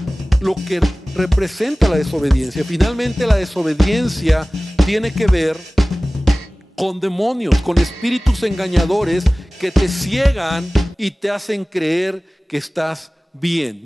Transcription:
0.07 open hi-hat medium
0.07 low conga medium
0.19 closed hi-hat soft
0.19 low conga medium
0.32 kick loud
0.32 closed hi-hat medium
0.32 muted conga soft
0.44 closed hi-hat medium
0.44 muted conga soft
0.57 open hi-hat medium
0.57 high conga medium
0.70 closed hi-hat soft
0.82 kick medium
0.82 snare loud
0.94 closed hi-hat soft
1.07 open hi-hat medium
1.07 low conga medium
1.19 closed hi-hat soft
1.19 high conga medium
1.32 kick loud
1.32 closed hi-hat medium
1.32 muted conga soft
1.45 closed hi-hat soft
1.45 muted conga soft
1.57 open hi-hat medium
1.70 closed hi-hat medium
1.81 kick loud
1.81 snare loud
1.81 muted conga soft
1.94 closed hi-hat soft
1.94 muted conga soft
1.94 high conga medium
2.06 open hi-hat medium
2.06 low conga medium
2.18 closed hi-hat soft
2.18 low conga medium
2.31 kick loud
2.31 closed hi-hat medium
2.31 muted conga soft
2.43 closed hi-hat medium
2.43 muted conga soft
2.55 open hi-hat medium
2.55 high conga medium
2.68 closed hi-hat soft
2.81 kick loud
2.81 snare loud
2.81 muted conga soft
2.93 closed hi-hat soft
2.93 muted conga soft
3.05 open hi-hat medium
3.05 low conga medium
3.17 closed hi-hat soft
3.17 high conga medium
3.30 kick loud
3.30 closed hi-hat medium
3.30 muted conga soft
3.43 closed hi-hat soft
3.43 muted conga soft
3.55 open hi-hat medium
3.68 closed hi-hat medium
3.79 kick loud
3.79 snare loud
3.79 muted conga soft
3.92 snare soft
3.92 closed hi-hat soft
3.92 high conga medium
4.05 open hi-hat medium
4.05 low conga medium
4.16 closed hi-hat soft
4.16 low conga medium
4.29 kick loud
4.29 closed hi-hat medium
4.29 muted conga soft
4.42 closed hi-hat medium
4.42 muted conga soft
4.54 open hi-hat medium
4.54 high conga medium
4.67 closed hi-hat soft
4.79 kick medium
4.79 snare loud
4.79 muted conga soft
4.90 closed hi-hat soft
4.90 muted conga soft
5.03 open hi-hat medium
5.03 low conga medium
5.15 closed hi-hat soft
5.15 high conga medium
5.27 kick loud
5.27 closed hi-hat medium
5.27 muted conga soft
5.40 closed hi-hat medium
5.53 open hi-hat medium
5.66 closed hi-hat medium
5.78 kick loud
5.78 snare loud
5.78 muted conga soft
5.90 snare soft
5.90 closed hi-hat soft
5.90 muted conga soft
5.90 high conga medium
6.03 open hi-hat medium
6.03 low conga medium
6.15 closed hi-hat soft
6.15 low conga medium
6.27 kick loud
6.27 snare medium
6.27 crash medium
7.52 kick loud
7.52 snare loud
7.76 kick loud
7.76 snare medium
7.76 crash medium
8.26 kick medium
8.26 closed hi-hat medium
8.26 muted conga soft
8.38 muted conga soft
8.51 open hi-hat medium
8.51 high conga medium
8.76 kick loud
8.76 snare loud
8.76 closed hi-hat medium
8.76 muted conga soft
8.76 high conga medium
8.89 muted conga soft
9.01 open hi-hat medium
9.01 low conga medium
9.13 high conga medium
9.25 kick loud
9.25 closed hi-hat medium
9.25 muted conga soft
9.39 muted conga soft
9.51 open hi-hat medium
9.76 kick medium
9.76 snare loud
9.76 closed hi-hat medium
9.88 muted conga soft
9.88 high conga medium
10.01 open hi-hat medium
10.01 low conga medium
10.13 low conga medium
10.25 kick loud
10.25 closed hi-hat medium
10.25 muted conga soft
10.50 open hi-hat medium
10.50 high conga medium
10.75 kick medium
10.75 snare loud
10.75 closed hi-hat medium
10.75 muted conga soft
10.75 high conga medium
10.88 muted conga soft

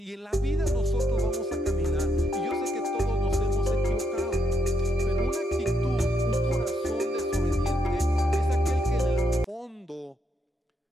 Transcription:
0.33 1.28 G1 medium
0.33 0.51 G4 medium
0.33 9.44 D5 medium
0.33 shaker soft
0.66 0.84 D5 medium
0.66 djembe slap medium
0.66 djembe bass medium
0.66 shaker medium
0.86 shaker soft
0.99 1.17 C5 medium
0.99 shaker soft
1.18 1.50 F4 medium
1.18 djembe tone soft
1.18 shaker soft
1.33 djembe slap soft
1.33 shaker medium
1.51 1.65 D4 medium
1.51 djembe tone medium
1.51 shaker soft
1.66 2.28 D1 medium
1.66 1.98 G4 medium
1.66 shaker soft
1.84 djembe slap medium
1.84 shaker soft
1.99 2.17 D4 medium
1.99 shaker medium
2.18 djembe bass medium
2.18 shaker soft
2.33 2.50 G5 medium
2.33 shaker soft
2.51 2.83 F4 medium
2.51 djembe slap medium
2.66 shaker medium
2.85 2.98 G5 medium
2.85 shaker soft
2.99 3.94 G1 medium
2.99 3.32 G4 medium
2.99 shaker soft
3.33 3.65 G4 medium
3.33 djembe slap medium
3.33 djembe bass medium
3.33 shaker medium
3.52 shaker soft
3.66 3.83 C5 medium
3.66 shaker soft
3.84 4.16 F4 medium
3.84 shaker soft
3.99 djembe slap soft
3.99 shaker medium
4.18 4.31 G4 medium
4.18 djembe tone medium
4.18 shaker soft
4.33 5.28 F1 medium
4.33 4.65 G4 medium
4.33 shaker soft
4.52 djembe tone medium
4.52 shaker soft
4.66 4.98 G4 medium
4.66 shaker medium
4.85 shaker soft
4.99 5.17 G4 medium
4.99 shaker soft
5.18 5.50 F4 medium
5.33 shaker medium
5.51 5.65 G4 medium
5.51 djembe bass medium
5.51 shaker soft
5.66 6.61 A#1 medium
5.66 5.84 G4 medium
5.66 shaker soft
5.99 6.17 D5 medium
5.99 djembe slap medium
5.99 djembe bass medium
5.99 shaker medium
6.19 shaker soft
6.33 6.51 C5 medium
6.33 shaker soft
6.51 6.83 F4 medium
6.51 djembe tone soft
6.51 shaker soft
6.67 djembe slap soft
6.67 shaker medium
6.85 6.99 D4 medium
6.85 djembe tone medium
6.85 shaker soft
7.00 7.32 G4 medium
7.00 shaker soft
7.18 djembe slap medium
7.18 shaker soft
7.33 7.94 F1 medium
7.33 7.51 D4 medium
7.33 shaker medium
7.52 djembe bass medium
7.52 shaker soft
7.66 7.83 G5 medium
7.66 shaker soft
7.85 8.17 F4 medium
7.85 djembe slap medium
8.00 8.79 D2 medium
8.00 shaker medium
8.18 8.31 G5 medium
8.18 shaker soft
8.33 8.65 G4 medium
8.33 shaker soft
8.52 shaker soft
8.66 8.98 G4 medium
8.66 djembe slap medium
8.66 djembe bass medium
8.66 shaker medium
8.85 9.44 A#1 medium
8.85 shaker soft
8.99 9.17 C5 medium
8.99 shaker soft
9.18 9.44 F4 medium
9.18 shaker soft
9.33 djembe slap soft
9.33 shaker medium

